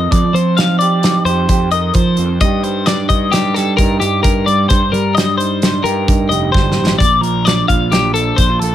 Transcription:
0.00 0.14 D#4 soft
0.00 0.11 D#5 medium
0.11 0.22 F2 medium
0.11 1.94 F3 medium
0.11 0.34 D5 medium
0.11 kick medium
0.11 closed hi-hat medium
0.33 1.16 F3 medium
0.33 2.17 C4 medium
0.33 0.57 C5 medium
0.33 closed hi-hat soft
0.57 1.03 D#4 soft
0.57 0.78 F5 medium
0.57 snare medium
0.57 closed hi-hat medium
0.79 1.27 G4 soft
0.79 1.25 D5 medium
0.79 closed hi-hat medium
1.03 2.43 D#4 medium
1.03 snare medium
1.03 closed hi-hat medium
1.25 1.46 F2 medium
1.25 1.50 G4 soft
1.25 1.71 C5 medium
1.25 closed hi-hat medium
1.49 1.90 F2 medium
1.49 1.73 G4 medium
1.49 kick medium
1.49 closed hi-hat medium
1.71 2.39 A#4 soft
1.71 1.94 D#5 medium
1.71 closed hi-hat soft
1.94 2.16 F3 medium
1.94 2.41 F3 medium
1.94 2.41 C5 medium
1.94 kick medium
1.94 closed hi-hat medium
2.17 2.39 F2 medium
2.17 2.39 C4 soft
2.17 closed hi-hat soft
2.40 3.02 G2 medium
2.40 4.24 G2 medium
2.40 2.64 G3 medium
2.40 2.87 D4 medium
2.40 3.11 D#4 medium
2.40 2.63 D#5 medium
2.40 kick medium
2.40 closed hi-hat medium
2.44 3.57 G4 medium
2.63 4.46 G3 medium
2.63 2.86 C5 medium
2.63 closed hi-hat soft
2.86 3.34 D4 medium
2.86 3.08 D5 medium
2.86 snare medium
2.86 closed hi-hat medium
3.09 3.72 G2 medium
3.09 3.78 D#4 medium
3.09 3.32 D#5 medium
3.09 kick medium
3.09 closed hi-hat medium
3.32 5.17 D4 soft
3.32 3.54 G4 medium
3.32 snare loud
3.32 closed hi-hat medium
3.54 4.02 G4 medium
3.54 3.76 A4 medium
3.54 snare soft
3.54 closed hi-hat medium
3.77 3.99 G2 medium
3.77 4.68 D#4 medium
3.77 3.99 A#4 medium
3.77 kick medium
3.77 closed hi-hat medium
4.00 4.22 G2 medium
4.00 4.23 G4 medium
4.00 5.83 G4 soft
4.00 closed hi-hat medium
4.23 4.66 G2 medium
4.23 4.69 G2 medium
4.23 4.47 A#4 medium
4.23 kick medium
4.23 closed hi-hat medium
4.46 4.68 G3 medium
4.46 4.68 D5 medium
4.46 closed hi-hat medium
4.69 6.53 G2 medium
4.69 4.81 G2 medium
4.69 4.93 C5 medium
4.69 kick loud
4.69 closed hi-hat medium
4.92 5.75 G3 medium
4.92 6.76 G3 medium
4.92 5.16 A#4 medium
4.92 closed hi-hat soft
5.15 5.63 D4 medium
5.15 5.37 D#5 medium
5.15 snare medium
5.15 closed hi-hat medium
5.38 6.07 D#4 soft
5.38 5.84 C5 medium
5.38 closed hi-hat medium
5.62 7.46 D4 soft
5.62 snare loud
5.62 closed hi-hat medium
5.84 6.05 G2 medium
5.84 6.30 G4 medium
5.84 6.30 A#4 medium
5.84 closed hi-hat medium
6.08 6.29 G2 medium
6.08 6.97 D#4 soft
6.08 kick medium
6.08 closed hi-hat medium
6.29 6.51 F1 medium
6.29 7.00 G4 soft
6.29 6.52 D#5 medium
6.29 closed hi-hat medium
6.52 6.75 G1 medium
6.52 6.99 G2 medium
6.52 6.98 C5 medium
6.52 kick medium
6.52 snare soft
6.72 snare medium
6.77 6.97 A1 medium
6.77 6.97 G3 medium
6.87 snare medium
6.99 7.62 A#1 medium
6.99 8.75 A#2 medium
6.99 7.21 D5 medium
6.99 kick loud
6.99 closed hi-hat medium
7.21 8.75 F3 medium
7.21 7.45 A#4 medium
7.21 closed hi-hat soft
7.45 7.91 D4 medium
7.45 7.68 D5 medium
7.45 snare medium
7.45 closed hi-hat medium
7.68 8.31 A#1 medium
7.68 8.37 F4 soft
7.68 7.91 F5 medium
7.68 kick medium
7.68 closed hi-hat medium
7.92 8.37 D4 soft
7.92 8.13 G4 medium
7.92 snare loud
7.92 closed hi-hat medium
8.14 8.37 A4 medium
8.14 8.63 C5 medium
8.14 closed hi-hat medium
8.37 8.58 A#1 medium
8.37 8.49 D4 soft
8.37 8.59 C5 medium
8.37 kick medium
8.37 closed hi-hat medium
8.49 8.75 F4 soft
8.59 8.75 A#1 medium
8.59 8.75 A4 medium
8.59 closed hi-hat medium

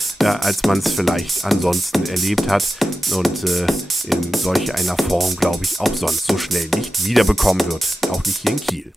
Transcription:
0.10 closed hi-hat soft
0.21 kick loud
0.21 open hi-hat medium
0.31 closed hi-hat soft
0.42 open hi-hat loud
0.53 closed hi-hat soft
0.64 kick loud
0.64 closed hi-hat medium
0.75 closed hi-hat soft
0.86 kick medium
0.86 open hi-hat loud
0.97 closed hi-hat soft
1.08 kick loud
1.08 closed hi-hat medium
1.18 closed hi-hat soft
1.29 open hi-hat loud
1.40 closed hi-hat soft
1.51 kick loud
1.51 closed hi-hat medium
1.62 closed hi-hat soft
1.73 open hi-hat loud
1.84 closed hi-hat soft
1.95 kick loud
1.95 closed hi-hat medium
2.05 closed hi-hat soft
2.16 open hi-hat loud
2.27 closed hi-hat soft
2.38 kick loud
2.38 closed hi-hat medium
2.49 closed hi-hat soft
2.60 open hi-hat loud
2.71 closed hi-hat soft
2.81 kick loud
2.81 closed hi-hat medium
2.92 closed hi-hat soft
3.03 open hi-hat loud
3.14 closed hi-hat soft
3.25 kick loud
3.25 closed hi-hat medium
3.36 closed hi-hat soft
3.47 open hi-hat loud
3.58 closed hi-hat soft
3.68 kick loud
3.68 open hi-hat medium
3.79 closed hi-hat soft
3.90 open hi-hat loud
4.01 closed hi-hat soft
4.12 kick loud
4.12 closed hi-hat medium
4.23 closed hi-hat soft
4.34 kick medium
4.34 open hi-hat loud
4.44 closed hi-hat soft
4.55 kick loud
4.55 closed hi-hat medium
4.66 closed hi-hat soft
4.77 open hi-hat loud
4.88 closed hi-hat soft
4.99 kick loud
4.99 closed hi-hat medium
5.10 closed hi-hat soft
5.21 open hi-hat loud
5.31 closed hi-hat soft
5.42 kick loud
5.42 closed hi-hat medium
5.53 closed hi-hat soft
5.64 open hi-hat loud
5.75 closed hi-hat soft
5.86 kick loud
5.86 closed hi-hat medium
5.97 closed hi-hat soft
6.08 open hi-hat loud
6.18 closed hi-hat soft
6.29 kick loud
6.29 closed hi-hat medium
6.40 closed hi-hat soft
6.51 open hi-hat loud
6.62 closed hi-hat soft
6.73 kick loud
6.73 closed hi-hat medium
6.84 closed hi-hat soft
6.95 open hi-hat loud
7.05 closed hi-hat soft
7.16 kick loud
7.16 open hi-hat medium
7.27 closed hi-hat soft
7.38 open hi-hat loud
7.49 closed hi-hat soft
7.60 kick loud
7.60 closed hi-hat medium
7.71 closed hi-hat soft
7.81 open hi-hat loud
7.92 closed hi-hat soft
8.03 kick loud
8.03 closed hi-hat medium
8.14 closed hi-hat soft
8.25 open hi-hat loud
8.36 closed hi-hat soft
8.47 kick loud
8.47 closed hi-hat medium
8.58 closed hi-hat soft

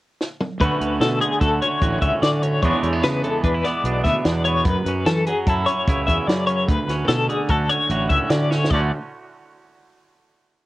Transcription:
0.21 snare medium
0.40 mid tom medium
0.60 2.41 D2 medium
0.60 0.69 D2 medium
0.60 1.19 D3 soft
0.60 2.61 A3 medium
0.60 0.80 C#4 medium
0.60 1.41 F#4 medium
0.60 1.01 B4 medium
0.60 kick medium
0.60 closed hi-hat medium
0.81 0.99 D2 medium
0.81 1.61 C#4 soft
0.81 closed hi-hat medium
1.00 1.19 B2 medium
1.00 1.21 A4 medium
1.00 snare loud
1.00 closed hi-hat medium
1.21 2.63 D3 soft
1.21 1.40 G#4 medium
1.21 closed hi-hat medium
1.41 1.59 D2 medium
1.41 1.81 F#4 soft
1.41 1.61 A4 medium
1.41 kick medium
1.41 closed hi-hat medium
1.62 2.01 C#4 medium
1.62 2.02 C#5 medium
1.62 closed hi-hat medium
1.81 2.00 A1 medium
1.81 2.62 A2 medium
1.81 2.60 F#4 medium
1.81 kick medium
1.81 closed hi-hat medium
2.01 2.11 C#2 medium
2.01 2.61 C#4 medium
2.01 2.22 E5 medium
2.01 kick medium
2.01 closed hi-hat medium
2.22 2.58 D3 medium
2.22 2.42 D5 medium
2.22 snare medium
2.22 closed hi-hat medium
2.42 2.62 D2 medium
2.42 2.61 C#5 medium
2.42 closed hi-hat medium
2.63 4.24 E2 medium
2.63 2.72 E2 medium
2.63 3.23 E3 medium
2.63 4.64 G#3 medium
2.63 2.82 B3 medium
2.63 3.43 D4 medium
2.63 3.03 C#5 medium
2.63 kick medium
2.63 closed hi-hat medium
2.83 3.01 E2 medium
2.83 2.93 A3 medium
2.83 closed hi-hat soft
2.93 3.64 B3 soft
3.03 3.22 C#3 medium
3.03 3.24 B4 medium
3.03 snare medium
3.03 closed hi-hat medium
3.24 4.63 E3 medium
3.24 3.44 A4 medium
3.24 closed hi-hat soft
3.44 3.62 E2 medium
3.44 3.54 D4 medium
3.44 3.64 B4 medium
3.44 kick medium
3.44 closed hi-hat medium
3.54 3.85 E4 soft
3.64 4.05 B3 soft
3.64 4.04 D5 medium
3.64 snare soft
3.64 closed hi-hat medium
3.84 4.02 B1 medium
3.84 4.64 B2 medium
3.84 4.67 D4 soft
3.84 closed hi-hat medium
4.04 4.14 D2 medium
4.04 4.46 B3 soft
4.04 4.25 E5 medium
4.04 kick medium
4.04 snare soft
4.04 closed hi-hat medium
4.25 4.61 E2 medium
4.25 4.64 E2 medium
4.25 4.45 D5 medium
4.25 snare medium
4.25 closed hi-hat medium
4.45 4.64 B3 soft
4.45 4.65 C#5 medium
4.45 closed hi-hat medium
4.65 4.74 F#2 medium
4.65 6.27 F#2 medium
4.65 5.06 B4 medium
4.65 kick medium
4.65 closed hi-hat medium
4.85 5.04 F#2 medium
4.85 5.68 C#4 medium
4.85 closed hi-hat medium
5.06 5.24 E3 medium
5.06 5.27 A4 medium
5.06 snare medium
5.06 closed hi-hat medium
5.27 7.29 F#3 medium
5.27 5.47 G#4 medium
5.27 closed hi-hat medium
5.47 5.65 F#2 medium
5.47 5.88 E4 medium
5.47 5.67 A4 medium
5.47 kick loud
5.47 closed hi-hat medium
5.66 6.08 C#4 medium
5.66 6.07 C#5 medium
5.66 closed hi-hat medium
5.87 6.06 C#2 medium
5.87 6.67 C#3 medium
5.87 6.67 E4 soft
5.87 kick medium
5.87 closed hi-hat medium
6.07 6.17 E2 medium
6.07 6.50 C#4 medium
6.07 6.27 E5 medium
6.07 kick medium
6.07 closed hi-hat medium
6.27 6.67 F#2 medium
6.27 6.64 F#3 medium
6.27 6.47 D5 medium
6.27 snare medium
6.27 closed hi-hat medium
6.47 6.72 C#4 soft
6.47 6.68 C#5 medium
6.47 closed hi-hat medium
6.68 6.77 D2 medium
6.68 8.29 D2 medium
6.68 7.08 B4 medium
6.68 kick loud
6.68 closed hi-hat medium
6.88 7.07 D2 medium
6.88 7.70 C#4 medium
6.88 snare soft
6.88 closed hi-hat soft
7.08 7.27 B2 medium
7.08 7.29 A4 medium
7.08 snare medium
7.08 closed hi-hat medium
7.29 8.72 D3 medium
7.29 7.50 G#4 medium
7.29 closed hi-hat soft
7.48 7.68 D2 medium
7.48 7.90 F#4 soft
7.48 7.69 A4 medium
7.48 kick medium
7.48 closed hi-hat medium
7.69 8.10 C#4 soft
7.69 8.09 C#5 medium
7.69 closed hi-hat medium
7.89 8.08 A1 medium
7.89 8.71 A2 medium
7.89 8.69 F#4 medium
7.89 closed hi-hat medium
8.09 8.19 C#2 medium
8.09 8.50 C#4 medium
8.09 8.30 E5 medium
8.09 kick medium
8.09 closed hi-hat medium
8.30 8.71 D2 medium
8.30 8.66 D3 medium
8.30 8.51 D5 medium
8.30 snare medium
8.30 closed hi-hat medium
8.51 8.69 C#4 medium
8.51 8.70 C#5 medium
8.51 snare medium
8.64 snare medium
8.70 8.90 D2 medium
8.70 8.90 D3 medium
8.70 8.91 A3 medium
8.70 8.91 C#4 medium
8.70 8.91 D5 medium
8.70 kick medium
8.70 crash medium
8.75 8.92 F#4 soft

